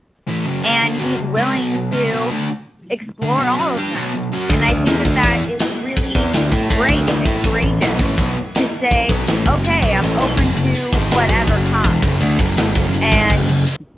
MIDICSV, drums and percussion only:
0, 0, Header, 1, 2, 480
1, 0, Start_track
1, 0, Key_signature, 3, "minor"
1, 0, Tempo, 366524
1, 131, Time_signature, 4, 2, 24, 8
1, 18025, End_track
2, 0, Start_track
2, 0, Title_t, "Drums"
2, 5889, Note_on_c, 9, 53, 68
2, 5893, Note_on_c, 9, 36, 110
2, 6020, Note_off_c, 9, 53, 0
2, 6024, Note_off_c, 9, 36, 0
2, 6133, Note_on_c, 9, 36, 88
2, 6264, Note_off_c, 9, 36, 0
2, 6365, Note_on_c, 9, 53, 65
2, 6379, Note_on_c, 9, 38, 119
2, 6496, Note_off_c, 9, 53, 0
2, 6510, Note_off_c, 9, 38, 0
2, 6615, Note_on_c, 9, 36, 95
2, 6746, Note_off_c, 9, 36, 0
2, 6854, Note_on_c, 9, 36, 106
2, 6855, Note_on_c, 9, 53, 75
2, 6985, Note_off_c, 9, 36, 0
2, 6986, Note_off_c, 9, 53, 0
2, 7325, Note_on_c, 9, 53, 70
2, 7339, Note_on_c, 9, 38, 102
2, 7456, Note_off_c, 9, 53, 0
2, 7470, Note_off_c, 9, 38, 0
2, 7810, Note_on_c, 9, 53, 77
2, 7815, Note_on_c, 9, 36, 105
2, 7941, Note_off_c, 9, 53, 0
2, 7946, Note_off_c, 9, 36, 0
2, 8054, Note_on_c, 9, 36, 111
2, 8185, Note_off_c, 9, 36, 0
2, 8293, Note_on_c, 9, 53, 80
2, 8307, Note_on_c, 9, 38, 114
2, 8424, Note_off_c, 9, 53, 0
2, 8438, Note_off_c, 9, 38, 0
2, 8539, Note_on_c, 9, 36, 98
2, 8670, Note_off_c, 9, 36, 0
2, 8779, Note_on_c, 9, 36, 109
2, 8784, Note_on_c, 9, 53, 74
2, 8910, Note_off_c, 9, 36, 0
2, 8915, Note_off_c, 9, 53, 0
2, 9019, Note_on_c, 9, 36, 107
2, 9150, Note_off_c, 9, 36, 0
2, 9257, Note_on_c, 9, 53, 60
2, 9271, Note_on_c, 9, 38, 108
2, 9387, Note_off_c, 9, 53, 0
2, 9402, Note_off_c, 9, 38, 0
2, 9501, Note_on_c, 9, 36, 103
2, 9632, Note_off_c, 9, 36, 0
2, 9741, Note_on_c, 9, 53, 69
2, 9743, Note_on_c, 9, 36, 105
2, 9872, Note_off_c, 9, 53, 0
2, 9874, Note_off_c, 9, 36, 0
2, 9984, Note_on_c, 9, 36, 93
2, 10115, Note_off_c, 9, 36, 0
2, 10231, Note_on_c, 9, 53, 68
2, 10245, Note_on_c, 9, 38, 115
2, 10362, Note_off_c, 9, 53, 0
2, 10376, Note_off_c, 9, 38, 0
2, 10468, Note_on_c, 9, 36, 90
2, 10599, Note_off_c, 9, 36, 0
2, 10711, Note_on_c, 9, 36, 113
2, 10719, Note_on_c, 9, 53, 68
2, 10842, Note_off_c, 9, 36, 0
2, 10850, Note_off_c, 9, 53, 0
2, 11195, Note_on_c, 9, 53, 59
2, 11209, Note_on_c, 9, 38, 103
2, 11326, Note_off_c, 9, 53, 0
2, 11340, Note_off_c, 9, 38, 0
2, 11670, Note_on_c, 9, 36, 106
2, 11674, Note_on_c, 9, 53, 72
2, 11801, Note_off_c, 9, 36, 0
2, 11805, Note_off_c, 9, 53, 0
2, 11908, Note_on_c, 9, 36, 104
2, 12039, Note_off_c, 9, 36, 0
2, 12144, Note_on_c, 9, 53, 70
2, 12158, Note_on_c, 9, 38, 111
2, 12275, Note_off_c, 9, 53, 0
2, 12289, Note_off_c, 9, 38, 0
2, 12386, Note_on_c, 9, 36, 101
2, 12517, Note_off_c, 9, 36, 0
2, 12630, Note_on_c, 9, 53, 81
2, 12761, Note_off_c, 9, 53, 0
2, 12867, Note_on_c, 9, 36, 108
2, 12998, Note_off_c, 9, 36, 0
2, 13125, Note_on_c, 9, 38, 59
2, 13256, Note_off_c, 9, 38, 0
2, 13368, Note_on_c, 9, 38, 91
2, 13499, Note_off_c, 9, 38, 0
2, 13586, Note_on_c, 9, 36, 118
2, 13591, Note_on_c, 9, 49, 127
2, 13717, Note_off_c, 9, 36, 0
2, 13722, Note_off_c, 9, 49, 0
2, 13838, Note_on_c, 9, 51, 83
2, 13969, Note_off_c, 9, 51, 0
2, 14075, Note_on_c, 9, 51, 104
2, 14206, Note_off_c, 9, 51, 0
2, 14309, Note_on_c, 9, 36, 98
2, 14315, Note_on_c, 9, 51, 76
2, 14440, Note_off_c, 9, 36, 0
2, 14446, Note_off_c, 9, 51, 0
2, 14549, Note_on_c, 9, 51, 114
2, 14563, Note_on_c, 9, 38, 115
2, 14680, Note_off_c, 9, 51, 0
2, 14694, Note_off_c, 9, 38, 0
2, 14789, Note_on_c, 9, 36, 109
2, 14789, Note_on_c, 9, 51, 80
2, 14920, Note_off_c, 9, 36, 0
2, 14920, Note_off_c, 9, 51, 0
2, 15023, Note_on_c, 9, 51, 98
2, 15028, Note_on_c, 9, 36, 100
2, 15154, Note_off_c, 9, 51, 0
2, 15159, Note_off_c, 9, 36, 0
2, 15265, Note_on_c, 9, 51, 81
2, 15396, Note_off_c, 9, 51, 0
2, 15508, Note_on_c, 9, 36, 115
2, 15508, Note_on_c, 9, 51, 109
2, 15639, Note_off_c, 9, 36, 0
2, 15639, Note_off_c, 9, 51, 0
2, 15747, Note_on_c, 9, 36, 101
2, 15751, Note_on_c, 9, 51, 84
2, 15878, Note_off_c, 9, 36, 0
2, 15882, Note_off_c, 9, 51, 0
2, 15981, Note_on_c, 9, 51, 120
2, 16112, Note_off_c, 9, 51, 0
2, 16225, Note_on_c, 9, 36, 100
2, 16229, Note_on_c, 9, 51, 74
2, 16356, Note_off_c, 9, 36, 0
2, 16360, Note_off_c, 9, 51, 0
2, 16464, Note_on_c, 9, 51, 122
2, 16478, Note_on_c, 9, 38, 121
2, 16595, Note_off_c, 9, 51, 0
2, 16609, Note_off_c, 9, 38, 0
2, 16703, Note_on_c, 9, 36, 108
2, 16708, Note_on_c, 9, 51, 83
2, 16834, Note_off_c, 9, 36, 0
2, 16839, Note_off_c, 9, 51, 0
2, 16944, Note_on_c, 9, 51, 104
2, 17075, Note_off_c, 9, 51, 0
2, 17179, Note_on_c, 9, 36, 105
2, 17186, Note_on_c, 9, 51, 82
2, 17310, Note_off_c, 9, 36, 0
2, 17317, Note_off_c, 9, 51, 0
2, 17417, Note_on_c, 9, 36, 115
2, 17418, Note_on_c, 9, 57, 109
2, 17548, Note_off_c, 9, 36, 0
2, 17549, Note_off_c, 9, 57, 0
2, 17665, Note_on_c, 9, 51, 75
2, 17796, Note_off_c, 9, 51, 0
2, 17896, Note_on_c, 9, 51, 106
2, 18025, Note_off_c, 9, 51, 0
2, 18025, End_track
0, 0, End_of_file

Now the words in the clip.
and he's willing to explore all of them. And I think that that is really brave and courageous to say, okay, I'm open to whatever comes. And